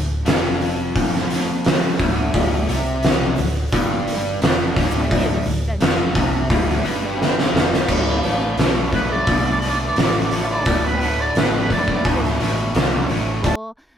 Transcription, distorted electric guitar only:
0.00 0.19 D2 medium
0.25 1.98 F2 loud
1.99 2.33 D2 medium
2.34 2.68 D2 loud
2.69 3.37 C3 medium
3.38 3.66 D2 medium
3.73 4.41 G2 loud
4.42 4.76 F2 medium
4.76 5.45 D2 medium
5.47 5.74 D2 medium
5.81 6.14 F2 loud
6.15 6.49 C3 loud
6.49 6.84 D2 loud
6.84 7.53 G2 loud
7.54 7.88 F2 medium
7.88 8.20 D2 medium
7.88 8.20 A2 medium
8.23 8.55 D2 medium
8.23 8.55 A2 medium
8.57 8.89 D2 medium
8.57 8.89 B2 medium
8.92 9.24 D2 medium
8.92 9.24 A2 medium
9.26 9.58 D2 medium
9.26 9.58 B2 medium
9.61 9.93 D2 medium
9.61 9.93 B2 medium
9.97 10.28 D2 medium
9.97 10.28 C3 medium
10.31 10.63 D2 medium
10.31 10.63 A2 medium
10.66 10.98 D2 medium
10.66 10.98 A2 medium
11.01 11.32 D2 medium
11.01 11.33 A2 medium
11.36 11.67 D2 medium
11.36 11.68 B2 medium
11.70 12.02 D2 medium
11.70 12.02 A2 medium
12.05 12.36 D2 medium
12.05 12.37 B2 medium
12.39 12.71 D2 medium
12.39 12.71 B2 medium
12.74 13.06 D2 medium
12.74 13.06 C3 medium
13.09 13.41 D2 medium
13.09 13.41 A2 medium
13.43 13.55 D2 medium
13.43 13.55 A2 medium

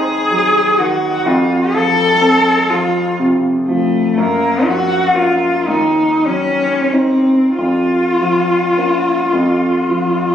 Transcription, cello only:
0.00 0.80 G#4 medium
0.78 1.28 F#4 medium
1.27 1.74 F4 medium
1.73 2.71 A4 medium
2.70 3.20 F4 medium
3.67 4.19 A3 medium
4.17 4.67 A#3 medium
4.66 5.16 F#4 medium
5.15 5.68 F4 medium
5.66 6.28 D#4 medium
6.26 6.93 C#4 medium
6.92 7.56 C4 medium
7.57 10.35 F4 medium

